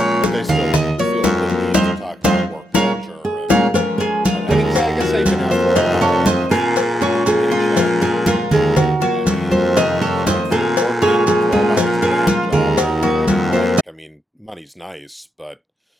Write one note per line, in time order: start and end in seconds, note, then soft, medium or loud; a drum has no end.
0.00 0.42 A#2 loud
0.00 0.22 F3 medium
0.00 0.23 G#3 medium
0.00 0.23 C#4 medium
0.00 0.24 F4 medium
0.00 0.23 C#5 medium
0.23 0.73 F3 soft
0.23 0.73 G#3 soft
0.23 0.74 C#4 medium
0.23 0.74 F4 medium
0.23 high bongo medium
0.23 high conga medium
0.23 maracas medium
0.49 0.94 D#2 loud
0.49 0.73 F5 loud
0.49 high bongo soft
0.49 high conga soft
0.49 low conga medium
0.49 maracas soft
0.74 0.98 D#5 medium
0.74 muted steel-string acoustic guitar stroke medium
0.74 high bongo medium
0.74 high conga soft
0.74 low conga medium
0.74 maracas medium
0.98 1.23 F#3 medium
0.98 1.24 A#3 medium
0.98 1.23 F4 medium
0.98 1.71 C#5 loud
0.98 high conga soft
0.98 maracas soft
1.24 1.71 F2 loud
1.24 1.48 D#3 medium
1.24 1.49 F#3 medium
1.24 1.49 A#3 medium
1.24 1.47 F4 medium
1.24 high bongo soft
1.24 low bongo medium
1.24 high conga medium
1.24 maracas medium
1.49 1.73 F#3 medium
1.49 1.74 A#3 medium
1.49 1.73 F4 medium
1.49 high bongo soft
1.49 maracas soft
1.74 1.93 F2 loud
1.74 1.90 F3 medium
1.74 1.90 A3 medium
1.74 1.90 C4 medium
1.74 1.91 C5 loud
1.74 1.91 D#5 medium
1.74 1.91 F5 medium
1.74 low bongo loud
1.74 high conga loud
1.74 maracas loud
2.24 2.43 F2 loud
2.24 2.41 F3 medium
2.24 2.41 A3 medium
2.24 2.41 C4 medium
2.24 2.41 C5 loud
2.24 2.41 D#5 medium
2.24 2.41 F5 medium
2.24 low bongo loud
2.24 high conga loud
2.24 maracas loud
2.74 2.93 A#2 medium
2.74 2.91 G#3 loud
2.74 2.91 A#3 medium
2.74 2.91 C#4 medium
2.74 2.91 A#4 loud
2.74 2.91 C#5 medium
2.74 2.91 F5 medium
2.74 low bongo loud
2.74 high conga medium
2.74 maracas loud
3.25 3.74 G#4 medium
3.49 3.68 A#2 medium
3.49 3.66 G#3 medium
3.49 3.66 A#3 medium
3.49 3.66 C#4 loud
3.49 3.66 A#4 medium
3.49 3.66 C#5 medium
3.49 3.66 F5 medium
3.49 low bongo loud
3.49 high conga medium
3.49 maracas loud
3.74 4.23 F3 medium
3.74 4.24 G#3 medium
3.74 4.25 C#4 medium
3.74 4.25 F4 medium
3.74 3.97 A#4 loud
3.74 cowbell loud
3.74 high conga soft
3.74 maracas medium
3.98 4.25 G#4 medium
3.98 4.48 A#4 loud
3.98 cowbell medium
3.98 high conga soft
3.98 maracas soft
4.24 4.74 F3 medium
4.24 4.74 G#3 soft
4.24 4.75 C#4 medium
4.24 4.50 F4 medium
4.24 4.75 F4 medium
4.24 cowbell medium
4.24 high conga medium
4.24 maracas medium
4.49 5.21 D#2 loud
4.49 4.73 G#4 medium
4.49 4.99 A#4 medium
4.49 high conga soft
4.49 low conga medium
4.49 maracas soft
4.75 5.46 F#4 medium
4.75 muted steel-string acoustic guitar stroke medium
4.75 cowbell loud
4.75 high conga soft
4.75 maracas medium
5.00 5.25 F#3 medium
5.00 5.25 A#3 medium
5.00 5.24 F4 medium
5.00 5.49 F#4 medium
5.00 cowbell medium
5.00 high conga soft
5.00 maracas soft
5.25 6.44 F2 loud
5.25 5.49 D#3 medium
5.25 5.50 F#3 soft
5.25 5.50 A#3 medium
5.25 5.49 F4 medium
5.25 cowbell medium
5.25 high conga medium
5.25 maracas medium
5.50 5.75 F#3 medium
5.50 5.75 A#3 medium
5.50 5.74 F4 medium
5.50 5.75 C5 medium
5.50 maracas soft
5.75 6.24 C3 medium
5.75 6.24 D#3 medium
5.75 6.25 A3 medium
5.75 6.25 C4 medium
5.75 6.00 D#4 medium
5.75 6.25 F4 medium
5.75 5.93 D#5 loud
5.75 cowbell loud
5.75 high conga soft
5.75 maracas medium
5.94 6.01 D#5 medium
6.01 6.25 A4 medium
6.01 6.26 C#5 medium
6.01 high conga soft
6.01 maracas soft
6.25 6.75 D#3 soft
6.25 6.75 A3 medium
6.25 6.75 C4 medium
6.25 6.75 F4 medium
6.25 6.50 C5 medium
6.25 6.51 D#5 medium
6.25 cowbell medium
6.25 high conga loud
6.25 maracas medium
6.50 7.22 A#2 loud
6.50 7.00 G#4 medium
6.50 7.01 A#4 loud
6.50 cowbell medium
6.50 high conga soft
6.50 maracas soft
6.76 muted steel-string acoustic guitar stroke medium
6.76 cowbell loud
6.76 high conga soft
6.76 maracas medium
7.01 7.25 G#3 medium
7.01 7.50 C#4 medium
7.01 7.26 C#4 medium
7.01 7.25 F4 medium
7.01 7.27 C#5 medium
7.01 high conga soft
7.01 maracas soft
7.25 8.45 A#2 loud
7.25 7.50 F3 medium
7.25 7.50 G#3 medium
7.25 7.51 C#4 medium
7.25 7.49 F4 medium
7.25 7.78 G#4 medium
7.25 cowbell medium
7.25 high conga soft
7.25 maracas medium
7.51 7.75 G#3 medium
7.51 7.76 C#4 medium
7.51 7.75 F4 medium
7.51 8.00 F4 medium
7.51 maracas soft
7.76 8.24 F3 medium
7.76 8.26 G#3 medium
7.76 8.26 C#4 medium
7.76 8.26 F4 medium
7.76 8.01 A#4 medium
7.76 cowbell loud
7.76 high conga soft
7.76 maracas medium
8.01 8.26 G#4 medium
8.01 8.26 A#4 medium
8.01 cowbell medium
8.01 high conga soft
8.01 maracas soft
8.26 8.75 F3 medium
8.26 8.76 G#3 medium
8.26 8.76 C#4 medium
8.26 8.51 F4 medium
8.26 8.76 F4 medium
8.26 8.50 A#4 medium
8.26 cowbell medium
8.26 high conga loud
8.26 maracas medium
8.51 8.96 D#2 loud
8.51 8.77 G#4 medium
8.51 9.00 A#4 medium
8.51 high conga soft
8.51 low conga medium
8.51 maracas soft
8.76 9.48 F#4 medium
8.76 muted steel-string acoustic guitar stroke medium
8.76 cowbell loud
8.76 high conga soft
8.76 low conga medium
8.76 maracas medium
9.00 9.25 F#3 medium
9.00 9.26 A#3 medium
9.00 9.25 F4 medium
9.00 9.50 F#4 medium
9.00 cowbell medium
9.00 high conga soft
9.00 maracas soft
9.26 10.45 F2 loud
9.26 9.50 D#3 soft
9.26 9.51 F#3 medium
9.26 9.51 A#3 medium
9.26 9.49 F4 medium
9.26 cowbell medium
9.26 high conga medium
9.26 maracas medium
9.51 9.76 F#3 medium
9.51 9.76 A#3 medium
9.51 9.75 F4 medium
9.51 9.76 C5 medium
9.51 high conga medium
9.51 maracas soft
9.76 10.26 C3 medium
9.76 10.25 D#3 medium
9.76 10.26 A3 medium
9.76 10.26 C4 medium
9.76 10.01 D#4 medium
9.76 10.27 F4 medium
9.76 10.01 D#5 loud
9.76 cowbell loud
9.76 high conga soft
9.76 maracas medium
10.01 10.26 A4 medium
10.01 10.25 C#5 medium
10.01 high conga soft
10.01 maracas soft
10.26 10.76 D#3 medium
10.26 10.76 A3 medium
10.26 10.76 C4 medium
10.26 10.76 F4 medium
10.26 10.51 C5 medium
10.26 10.51 D#5 medium
10.26 cowbell medium
10.26 high conga loud
10.26 maracas medium
10.51 11.23 A#2 loud
10.51 11.01 G#4 medium
10.51 10.87 A#4 loud
10.51 cowbell medium
10.51 high conga soft
10.51 maracas soft
10.76 muted steel-string acoustic guitar stroke medium
10.76 cowbell loud
10.76 high conga soft
10.76 maracas medium
10.87 10.99 A4 loud
11.01 11.26 G#3 medium
11.01 11.51 C#4 medium
11.01 11.26 C#4 medium
11.01 11.26 F4 medium
11.01 11.26 G#4 medium
11.01 high conga soft
11.01 maracas soft
11.26 12.46 A#2 loud
11.26 11.51 F3 medium
11.26 11.51 G#3 medium
11.26 11.51 C#4 medium
11.26 11.51 F4 medium
11.26 11.50 F4 medium
11.26 11.51 G#4 medium
11.26 cowbell medium
11.26 high conga soft
11.26 maracas medium
11.51 11.76 G#3 medium
11.51 11.76 C#4 medium
11.51 11.76 F4 medium
11.51 12.01 F4 medium
11.51 11.76 F4 medium
11.51 11.76 G#4 medium
11.51 high conga medium
11.51 maracas soft
11.76 12.26 F3 medium
11.76 12.26 G#3 medium
11.76 12.27 C#4 medium
11.76 12.01 F4 medium
11.76 12.27 F4 medium
11.76 12.01 A#4 medium
11.76 cowbell loud
11.76 high conga soft
11.76 maracas medium
12.02 12.49 F4 medium
12.02 12.27 G#4 medium
12.02 12.49 A#4 medium
12.02 cowbell medium
12.02 high conga soft
12.02 maracas soft
12.27 12.76 F3 medium
12.27 12.77 G#3 medium
12.27 12.77 C#4 medium
12.27 12.52 F4 medium
12.27 12.77 F4 medium
12.27 cowbell medium
12.27 high conga loud
12.27 maracas medium
12.52 13.24 D#2 loud
12.52 12.76 F4 medium
12.52 12.78 G#4 medium
12.52 13.01 A#4 medium
12.52 high conga soft
12.52 low conga medium
12.52 maracas soft
12.77 13.49 D#4 medium
12.77 13.49 F#4 medium
12.77 muted steel-string acoustic guitar stroke medium
12.77 cowbell loud
12.77 high conga soft
12.77 maracas medium
13.01 13.26 F#3 medium
13.01 13.27 A#3 medium
13.01 13.26 F4 medium
13.01 13.51 F#4 medium
13.01 cowbell medium
13.01 high conga soft
13.01 maracas soft
13.27 13.81 F2 loud
13.27 13.51 D#3 medium
13.27 13.52 F#3 medium
13.27 13.52 A#3 medium
13.27 13.51 F4 medium
13.27 cowbell medium
13.27 high conga medium
13.27 maracas medium
13.52 13.77 F#3 medium
13.52 13.77 A#3 medium
13.52 13.76 F4 medium
13.52 13.77 C5 medium
13.52 maracas soft
13.77 13.81 C3 medium
13.77 13.81 D#3 medium
13.77 13.81 D#4 medium
13.77 13.81 C5 loud
13.77 13.81 D#5 loud
13.77 high conga soft
13.77 maracas medium